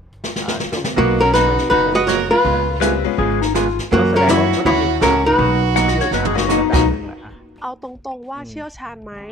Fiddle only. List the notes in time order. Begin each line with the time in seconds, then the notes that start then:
0.97 B3
1.21 F#4
1.33 F#4
1.69 F#4
1.94 B4
2.06 A#4
2.30 F4
3.94 C#4
4.18 F#4
4.30 F#4
4.65 F#4
5.04 F#4
5.26 F#4